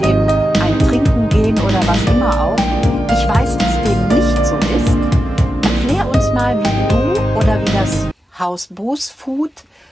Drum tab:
HH |x-x-x-xxx-xxx-o-|x-x-x-x-x-x-x-o-|x-x-x-x-x-x-x-o-|x-x-x-x-x-x-x-o-|
TB |----x-----------|----x-------x---|----x-------x---|----x-------x---|
SD |----o-------oooo|----o-------o---|----o-------o---|----o-------o---|
BD |------o-o-o-----|o-----o---o-----|------o-o-o-----|o-----o---o-----|